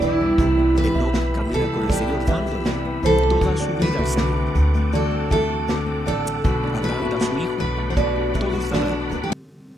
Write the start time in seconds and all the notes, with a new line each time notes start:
Already playing: E2 G3 D4 E4 G4 E5 B5 D6
0.00 B1 E3 E4 D5, shaker
0.21 G3
0.38 C2 C3 E4, kick, shaker
0.57 B3 D5
0.76 E3 B4, shaker
0.94 B1 E4 E5
1.14 snare, shaker
1.34 B3
1.52 C2 E3 A4, shaker
1.72 G3
1.89 C3 E4 G4 D5, kick, shaker
2.08 B3
2.27 E3 E5, kick, shaker
2.46 E4, shaker
2.65 C3 D5, snare, shaker
2.85 B3
3.03 C2 E3 A4 C5, shaker
3.22 G3
3.41 D2 D3 F#4 A4 F#5 D6, kick, shaker
3.60 C4 D5
3.79 A3 B4, shaker
3.98 C2 F#4 E5
4.17 D3, snare, shaker
4.37 C4
4.55 D2 A3, shaker
4.74 A3, shaker
4.93 D3 F#4 A4 D5, shaker
5.11 C4
5.30 A3 A4 E5, kick, shaker
5.49 F#4
5.68 D3, snare, shaker
5.86 C4
6.06 A1 A3 A4 D5, snare, shaker
6.25 A3, shaker
6.44 B1 B2 F#4 A4 B5 D6, kick, shaker
6.64 D4 D5
6.82 F#3 B4, shaker
7.01 A1 F#4 E5
7.21 B2, snare, shaker
7.39 D4
7.58 B1 F#3 B4, shaker
7.77 A3
7.90 C5
7.96 B2 F#4 B4 D5, kick, shaker
8.16 D4
8.34 F#3 E5, kick, shaker
8.53 F#4, shaker
8.71 B2 D4 D5, snare, shaker
8.90 D4
9.10 D2 F#3 B4, shaker
9.23 G4
9.30 A3